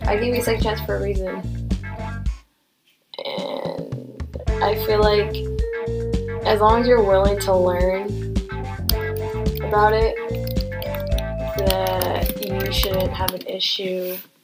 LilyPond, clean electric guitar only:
\new Staff \with { instrumentName = "Clean electric guitar" } { \time 4/4 \key g \dorian \tempo 4 = 108 <bes e' a'>16 r16 <bes e' a'>16 <bes e' a'>16 r16 <bes e' a'>16 r8. <bes e' a'>16 r8. <bes e' a'>16 <bes e' a'>16 r16 | r1 | <bes e' a'>16 r16 <bes e' a'>16 <bes e' a'>16 r16 <bes e' a'>16 r8. <bes e' a'>16 r8. <bes e' a'>16 <bes e' a'>16 r16 | <c' g' a'>16 r16 <c' g' a'>16 <c' g' a'>16 r16 <c' g' a'>16 r8. <c' g' a'>16 r8. <c' g' a'>16 <c' g' a'>16 r16 |
<bes e' a'>16 r16 <bes e' a'>16 <bes e' a'>16 r16 <bes e' a'>16 r8. <bes e' a'>16 r8. <bes e' a'>16 <bes e' a'>16 r16 | <c' g' a'>16 r16 <c' g' a'>16 <c' g' a'>16 r16 <c' g' a'>16 r4 <c' g' a'>16 <c' g' a'>16 r16 <c' g' a'>16 <c' g' a'>16 r16 | }